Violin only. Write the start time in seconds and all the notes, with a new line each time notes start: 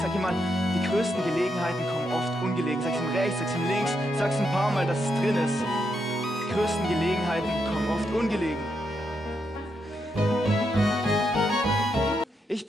0.01 G#5
0.30 F#5
0.90 E5
1.20 D#5
1.79 E5
2.08 F#5
2.83 E5
2.97 D#5
3.56 G#5
3.86 F#5
4.15 E5
4.45 F#5
4.75 G5
5.04 G#5
5.34 A#5
5.64 B5
5.94 C#6
6.24 D#6
6.54 G#5
6.84 F#5
7.44 E5
7.74 D#5
8.04 C#5
8.19 B4
8.34 A#4
10.16 B4
10.45 C#5
10.75 D#5
11.05 D#5
11.35 F#5
11.50 A#5
11.64 G#5
11.94 E5